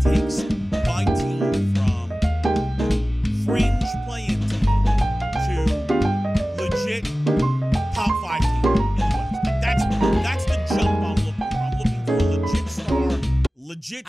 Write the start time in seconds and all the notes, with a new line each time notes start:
Already playing: C2 G5
0.05 A#3 D4 D#4 G4
0.15 D#2, hi-hat pedal, ride
0.36 muted upright bass stroke, snare
0.49 G2, ride
0.61 F2
0.72 C#2 D#5, snare
0.83 A#2 F5, hi-hat pedal, ride
0.95 G2
1.06 F2 A#3 D4 E4 G4 G5, ride
1.17 C3, ride
1.40 A#3 D4 E4 G4
1.52 G2, hi-hat pedal, ride
1.75 snare, ride
1.87 F2, ride
2.10 D#5
2.22 D#2 F5, hi-hat pedal, ride
2.43 G#3 A#3 D#4 G4 G5, ride
2.55 C2, ride
2.78 G#3 A#3 D#4 G#4, snare
2.90 A#1, hi-hat pedal, ride
3.23 G#1, ride
3.48 A#3 C4 D#4 F#4 D#5
3.59 F#1, hi-hat pedal, ride
3.63 F5
3.80 F#5, muted upright bass stroke, kick, ride
3.94 A#1
4.28 G#1, hi-hat pedal, ride
4.40 snare
4.50 snare, ride
4.62 G1, ride
4.67 A#5
4.85 G#5, snare
4.98 A#1 G5, hi-hat pedal, ride
5.20 F5, ride
5.32 C2 G5, ride
5.56 A#4
5.66 D2, hi-hat pedal, ride
5.70 D5
5.89 B3 D4 F4 G4 F5, ride
6.00 G2, ride
6.05 G5
6.25 D#5
6.35 F2, hi-hat pedal, ride
6.39 D5
6.58 C5, ride
6.68 G2 B4, ride
7.03 D3, hi-hat pedal, ride
7.26 A#3 D4 D#4 G4, ride
7.37 C3, ride
7.42 C6
7.62 D#5
7.72 F2 G5, hi-hat pedal, ride
7.95 A#5, ride
8.06 D#2 C6
8.30 A#5
8.40 A#1, hi-hat pedal, ride
8.44 A5
8.63 A#3 C#4 F4 G4 C6, ride
8.75 G1, ride
8.79 A#5
8.98 G#5, snare
9.09 A#1, hi-hat pedal, ride
9.14 G5
9.31 F#5, muted upright bass stroke
9.43 C2, ride
9.47 E5
9.67 F5
9.77 G#1 F#5, hi-hat pedal
9.81 G5
9.90 snare
10.01 F2 G#3 A#3 D#4 G4 A#5, snare
10.12 F2 G#5, kick, crash
10.35 C5
10.47 D#2 D#5, hi-hat pedal, ride
10.70 G3 G#3 A#3 D#4 G5
10.82 F2 G#5, ride
11.16 G#2, hi-hat pedal, ride
11.38 G5, muted upright bass stroke
11.51 C3 F#5, ride
11.72 kick
11.84 A#2, hi-hat pedal, ride
12.07 A3 C#4 D#4 G#4, ride
12.19 F2, ride
12.43 B5
12.53 D#2, hi-hat pedal, ride
12.65 snare
12.77 snare
12.88 C#2 C4 C#4 F4 G#4 A#5, ride
13.10 snare, ride
13.22 C2, hi-hat pedal, ride